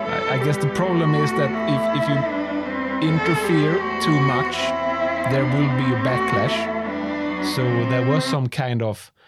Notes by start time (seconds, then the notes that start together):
0.01 E2 G3 A4 B4
0.40 G4
0.77 A3 F#4 A4
1.53 E4 G4
1.90 A4
2.27 G3 D4 B4
2.66 C4
3.05 E2 A4 C5
3.44 G4
3.81 A3 F#4
4.19 B3
4.55 C4 E4 C5
5.32 B3 D4 G4
5.70 C4
6.07 E2 A3 F#4 A4
6.46 E4
6.85 G3 D4 B4
7.25 F#3
7.62 C3 E3 C4 C5
8.03 E3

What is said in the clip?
I, I guess the problem is that if if you interfere too much there will be a backlash. So there was some kind of